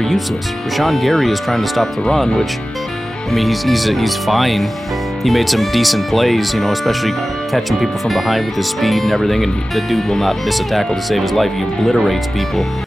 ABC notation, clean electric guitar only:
X:1
M:4/4
L:1/16
Q:"Swing" 1/4=149
K:Dmix
V:1 name="Clean electric guitar"
z16 | z16 | z8 d8 | B3 z12 z |
z6 =f2 d2 c2 d3 z | z16 | z8 z2 =f4 c2 | A2 G2 =F2 D3 z6 z |]